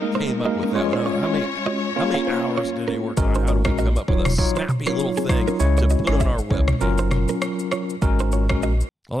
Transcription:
Already playing: string section G#3 A#3 D#4 A#4
0.02 tine electric piano G#3 A#3 D#4 A#4
0.15 clean electric guitar D#4 C5
0.45 tine electric piano G#3 A#3 D#4 A#4, clean electric guitar F#4 D#5
0.63 clean electric guitar C#4 A#4
0.75 tine electric piano G#3 C#4 F4 C#5, string section C#4 F4 C#5
0.93 clean electric guitar D#4 C5
1.06 clean electric guitar F4 C#5
1.23 tine electric piano G#3 C#4 F4 C#5
1.66 tine electric piano G#3 C#4 F4 C#5, clean electric guitar F#4 D#5
1.96 tine electric piano A#3 C#4 F4 C#5, string section A#3 F4
2.14 clean electric guitar G#4 F5
2.27 clean electric guitar D#4 C5
2.58 clean electric guitar F4 C#5
2.88 clean electric guitar C#4 A#4
3.17 sub bass G#1, tine electric piano G#3 C#4 F#4 A#4, kick, shaker
3.34 clean electric guitar D#4 C5, shaker
3.47 clean electric guitar F4 C#5, shaker
3.65 sub bass A#1, tine electric piano G#3 C#4 F#4 A#4, kick, cross-stick, shaker
3.78 clean electric guitar F#4 D#5, shaker
3.96 shaker
4.08 sub bass D#1, tine electric piano F#3 D#4 F4 C#5, kick
4.25 cross-stick, mid tom, shaker
4.38 tine electric piano F#3 D#4 F4 C#5, kick, shaker
4.55 clean electric guitar D#4 C5, shaker
4.68 mid tom, shaker
4.86 tine electric piano F#3 D#4 F4 C#5, clean electric guitar C#4 A#4, cross-stick, shaker
4.99 shaker
5.17 clean electric guitar C4 G#4, shaker
5.29 tine electric piano F#3 D#4 F4 C#5, kick, cross-stick, shaker
5.47 clean electric guitar C#4 A#4, shaker
5.59 sub bass C#2, tine electric piano G#3 C#4 E4 C#5, shaker
5.77 clean electric guitar E4 C#5, shaker
5.90 clean electric guitar F#4 D#5, shaker
6.07 sub bass G#1, tine electric piano G#3 C#4 E4 C#5, cross-stick, shaker
6.20 clean electric guitar G#4 E5, kick, shaker
6.38 shaker
6.50 sub bass C#2, tine electric piano G#3 C#4 E4 C#5, kick
6.68 cross-stick, mid tom, shaker
6.81 sub bass F#1, tine electric piano F#3 C#4 F4 A#4, shaker
6.98 clean electric guitar D#4 C5, shaker
7.11 cross-stick, mid tom, shaker
7.28 clean electric guitar C#4 A#4, shaker
7.42 cross-stick, shaker
7.59 shaker
7.72 clean electric guitar F4 C#5, cross-stick, shaker
7.90 shaker
8.02 sub bass G#1, tine electric piano G#3 C#4 F#4 A#4, kick, shaker
8.19 clean electric guitar D#4 C5, shaker
8.32 clean electric guitar F4 C#5, shaker
8.49 sub bass A#1, tine electric piano G#3 C#4 F#4 A#4, kick, cross-stick, shaker
8.62 clean electric guitar F#4 D#5, shaker
8.81 shaker

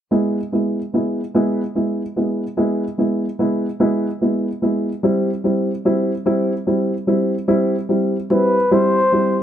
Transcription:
0.11 upright piano G#3 B3 E4
0.52 upright piano G#3 B3 E4
0.94 upright piano G#3 B3 E4
1.34 upright piano G#3 B3 E4
1.75 upright piano G#3 B3 E4
2.16 upright piano G#3 B3 E4
2.57 upright piano G#3 B3 E4
2.98 upright piano G#3 B3 E4
3.39 upright piano G#3 B3 E4
3.80 upright piano G#3 B3 E4
4.21 upright piano G#3 B3 E4
4.62 upright piano G#3 B3 E4
5.03 upright piano G3 C4 E4
5.44 upright piano G3 C4 E4
5.85 upright piano G3 C4 E4
6.26 upright piano G3 C4 E4
6.67 upright piano G3 C4 E4
7.07 upright piano G3 C4 E4
7.48 upright piano G3 C4 E4
7.89 upright piano G3 C4 E4
8.30 upright piano G3 C4 E4, flugelhorn B4
8.71 upright piano G3 C4 E4, flugelhorn C5
9.12 upright piano G3 C4 E4

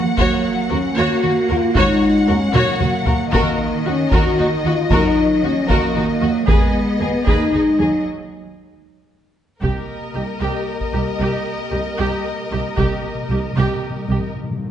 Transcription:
Already playing: cello section F3, french horn section A#3, violin section F#5
0.17 double bass section D#2, cello section F#3, french horn section A#3, viola section F#4, violin section C#5, taiko
0.70 double bass section D#2, french horn section C#4, viola section F#4, violin section A#4
0.96 double bass section D#2, cello section A#3, viola section F#4, french horn section F#4, violin section C#5
1.22 double bass section D#2, viola section F#4, violin section F#4
1.49 double bass section D#2, french horn section F4, viola section F#4, violin section A#4
1.75 double bass section D#2, cello section G#3, french horn section D#4, viola section F#4, violin section C#5 F#5, taiko
2.28 double bass section D#2, french horn section C#4, viola section F#4, violin section A#4
2.53 double bass section D#2, cello section F#3, french horn section A#3, viola section F#4, violin section C#5, taiko mid
2.80 double bass section D#2, viola section F#4, violin section F#4, taiko mid
3.06 double bass section D#2, viola section F#4, violin section A#4, taiko low
3.32 double bass section D#2, cello section D#3, french horn section A#3, viola section F#4, violin section A#4 D#5, taiko
3.85 double bass section D#2, french horn section C#4, viola section F#4, violin section F#4
4.11 double bass section D#2, viola section F#4, french horn section F#4, violin section A#4, taiko
4.38 double bass section D#2, violin section D#4, viola section F#4
4.64 double bass section D#2, french horn section F4, violin section F#4, viola section F#4
4.90 double bass section D#2, cello section F#3, french horn section D#4, viola section F#4, violin section A#4, taiko
5.43 double bass section D#2, french horn section C#4, violin section F#4, viola section F#4
5.68 double bass section D#2, cello section F3, french horn section A#3, viola section F#4, violin section A#4, taiko
5.95 double bass section D#2, cello section D#3, violin section D#4, viola section F#4
6.21 double bass section D#2, cello section F#3, viola section F#4, violin section F#4
6.47 double bass section D#2, french horn section G#3, cello section B3, viola section G#4, violin section B4 D#5, taiko
7.00 double bass section D#2, french horn section B3, viola section G#4, violin section G#4
7.25 double bass section D#2, cello section A#3, french horn section D#4, viola section G#4, violin section B4, taiko
7.52 double bass section D#2, cello section G#3, violin section D#4, viola section G#4
7.79 double bass section D#2, cello section F#3, viola section G#4, violin section G#4
9.62 cello section C2, double bass section C2, french horn section A#3 G4, viola section G4, violin section A#4 D#5, taiko
10.14 cello section C2, double bass section C2, viola section G4
10.40 double bass section C2, cello section C2, viola section G4
10.80 taiko
10.93 double bass section C2, cello section C2, viola section G4
11.19 double bass section C2, cello section C2, viola section G4
11.71 double bass section C2, cello section C2, viola section G4
11.97 double bass section C2, cello section C2, viola section G4
12.51 double bass section C2, cello section C2, viola section G4
12.77 double bass section C2, cello section C2, timpani C3, viola section G4, taiko
12.93 timpani C3
13.01 timpani C3
13.08 timpani C3
13.15 timpani C3
13.23 timpani C3
13.30 double bass section C2, cello section C2, timpani C3, viola section G4
13.39 timpani C3
13.46 timpani C3
13.53 double bass section C2, timpani C3
13.57 cello section C2, viola section G4
13.68 timpani C3
13.75 timpani C3
13.82 timpani C3
13.90 timpani C3
13.98 timpani C3
14.05 cello section C2, double bass section C2, timpani C3
14.10 timpani C3, viola section G4
14.20 timpani C3
14.27 timpani C3
14.35 timpani C3, cymbal swell
14.43 timpani C3
14.51 timpani C3
14.57 timpani C3
14.65 timpani C3

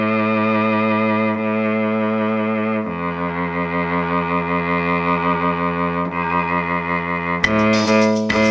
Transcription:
Already playing: cello A2
2.87 cello F2
7.44 cello A2, kick, cabasa, claves
7.59 cabasa
7.73 open hi-hat
7.87 cello A2, cabasa
8.01 cabasa
8.16 cabasa
8.30 cello A2, kick, open hi-hat, claves
8.44 cabasa
8.46 cabasa

